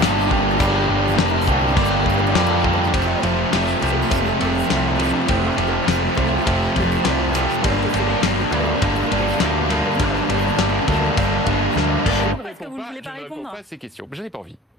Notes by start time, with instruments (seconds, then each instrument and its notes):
0.01 picked electric bass G1, overdriven electric guitar G2 D3 G3 A#3 D4 G4, snare, crash
0.29 picked electric bass G1, overdriven electric guitar G2 D3 G3 A#3 D4 G4, kick
0.59 picked electric bass G1, overdriven electric guitar G2 D3 G3 A#3 D4 G4, kick, crash
0.89 picked electric bass G1
1.16 picked electric bass F1, overdriven electric guitar G2 D3 G3 A#3 D4 G4, snare, crash
1.46 picked electric bass C2, overdriven electric guitar G2 D3 G3 A#3 D4 G4, kick
1.75 picked electric bass G1, overdriven electric guitar G2 D3 G3 A#3 D4 G4, kick, crash
2.06 picked electric bass G1, kick
2.34 picked electric bass F2, overdriven electric guitar G2 D3 G3 A#3 D4 G4, snare, crash
2.63 overdriven electric guitar G2 D3 G3 A#3 D4 G4, kick
2.93 picked electric bass F1, overdriven electric guitar F2 C3 F3 A3 C4, kick, ride
3.22 picked electric bass F1, overdriven electric guitar F2 C3 F3 A3 C4, ride
3.51 picked electric bass F1, overdriven electric guitar F2 C3 F3 A3 C4, snare, ride
3.81 picked electric bass C2, overdriven electric guitar F2 C3 F3 A3 C4, ride
4.11 picked electric bass F1, overdriven electric guitar F2 C3 F3 A3 C4, kick, ride
4.40 picked electric bass F1, overdriven electric guitar F2 C3 F3 A3 C4, ride
4.69 picked electric bass C2, overdriven electric guitar F2 C3 F3 A3 C4, snare, ride
4.98 overdriven electric guitar F2 C3 F3 A3 C4, ride
5.27 picked electric bass F1, overdriven electric guitar F2 C3 F3 A3 C4, kick, ride
5.56 picked electric bass F1, overdriven electric guitar F2 C3 F3 A3 C4, ride
5.85 picked electric bass F1, overdriven electric guitar F2 C3 F3 A3 C4, snare, ride
6.15 picked electric bass C2, overdriven electric guitar F2 C3 F3 A3 C4, kick, ride
6.45 picked electric bass F1, overdriven electric guitar F2 C3 F3 A3 C4, kick, ride
6.74 picked electric bass F1, overdriven electric guitar F2 C3 F3 A3 C4, kick, ride
7.04 picked electric bass C2, overdriven electric guitar F2 C3 F3 A3 C4, snare, ride
7.34 overdriven electric guitar F2 C3 F3 A3 C4, snare, ride
7.62 picked electric bass G1, overdriven electric guitar G2 D3 G3 A#3 D4, kick, ride
7.92 picked electric bass G1, overdriven electric guitar G2 D3 G3 A#3 D4, ride
8.22 picked electric bass G1, overdriven electric guitar G2 D3 G3 A#3 D4, snare, ride
8.52 picked electric bass D2, overdriven electric guitar G2 D3 G3 A#3 D4, ride
8.81 picked electric bass G1, overdriven electric guitar G2 D3 G3 A#3 D4, kick, ride
9.10 picked electric bass G1, overdriven electric guitar G2 D3 G3 A#3 D4, ride
9.39 picked electric bass D2, overdriven electric guitar G2 D3 G3 A#3 D4, snare, ride
9.69 overdriven electric guitar G2 D3 G3 A#3 D4, snare, ride
9.99 picked electric bass G1, overdriven electric guitar G2 D3 G3 A#3 D4, kick, ride
10.28 picked electric bass G1, overdriven electric guitar G2 D3 G3 A#3 D4, ride
10.57 picked electric bass G1, overdriven electric guitar G2 D3 G3 A#3 D4, snare, ride
10.87 picked electric bass D2, overdriven electric guitar G2 D3 G3 A#3 D4, kick, ride
11.16 picked electric bass G1, overdriven electric guitar G2 D3 G3 A#3 D4, kick, ride
11.45 picked electric bass G1, overdriven electric guitar G2 D3 G3 A#3 D4, kick, ride
11.75 picked electric bass D2, overdriven electric guitar G2 D3 G3 A#3 D4, snare
12.05 picked electric bass G1, overdriven electric guitar G2 D3 G3 A#3 D4, kick, crash